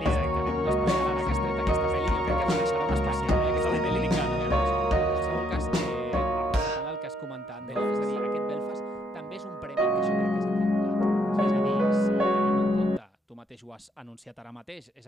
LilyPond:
<<
  \new Staff \with { instrumentName = "Analog synth pad" } { \time 4/4 \key aes \dorian \tempo 4 = 74 << { des'''1 | ees'''1 | r1 | ges1 | } \\ { <bes' bes''>1~ | <bes' bes''>1 | r1 | <des aes>1 | } >> }
  \new Staff \with { instrumentName = "Grand piano" } { \time 4/4 \key aes \dorian <ges' des''>8. <ges' ees''>16 <ges' des''>4 <ges' ees''>8. <f' des''>16 <des' bes'>8. r16 | <ges' ees''>4. <f' des''>8 <ges' ees''>4. <f' des''>8 | <ees' bes'>4. aes'8 <ces' aes'>4. r8 | ees''2 <ges' des''>8 <ees' ces''>8 <ges' des''>8. r16 | }
  \new Staff \with { instrumentName = "Grand piano" } { \time 4/4 \key aes \dorian r8 <ges bes des'>4. r2 | r8 <ges bes ees'>4. r2 | r4. <aes ces' ees'>4. r4 | <bes, des' ges'>4. <bes des' ges'>8 r2 | }
  \new Staff \with { instrumentName = "Steel-string acoustic guitar" } { \time 4/4 \key aes \dorian <ees bes des' ges'>8 <ees bes des' ges'>8 <ees bes des' ges'>8 <bes des' ges'>8 <ees bes des' ges'>8 <bes des' ges'>4 <bes des' ges'>8 | <ees bes ees' ges'>8 <ees bes ees' ges'>8 <ees bes ees' ges'>8 <bes ees' ges'>8 <ees bes ees' ges'>8 <bes ees' ges'>4 <bes ees' ges'>8 | r1 | r1 | }
  \new Staff \with { instrumentName = "Fingered electric bass" } { \clef bass \time 4/4 \key aes \dorian ees,8. des,8. des,8 ees,4. des,8 | ees,8. ces,8. des,8 ees,2 | r1 | r1 | }
  \new DrumStaff \with { instrumentName = "Drums" } \drummode { \time 4/4 tomfh4 sn8 tomfh8 <bd tomfh>8 bd16 tomfh16 sn8 tomfh8 | <bd tomfh>4 sn8 tomfh8 <bd tomfh>8. tomfh16 sn8 tomfh8 | <cymc bd>4 r4 r4 r4 | r4 r4 r4 r4 | }
>>